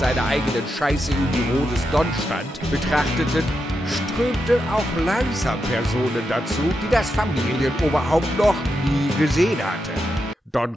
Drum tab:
CC |x---------------|----------------|----------------|----------------|
HH |--o-o-o-o-o-o-o-|o-o-o-o---------|o---o---o---o---|o---o---o---o---|
SD |----o----o--o--o|----o---oo-oo-oo|----o-o-----o---|----o-------o---|
BD |o-------o-o-----|o-o-------------|o-o-----o-----o-|o-o---o-------o-|

CC |----------------|----------------|
HH |o---o---o---o---|o---o---o---o---|
SD |----o-------o---|----o-o-----o---|
BD |o-o-----o-----o-|o-o---o-------o-|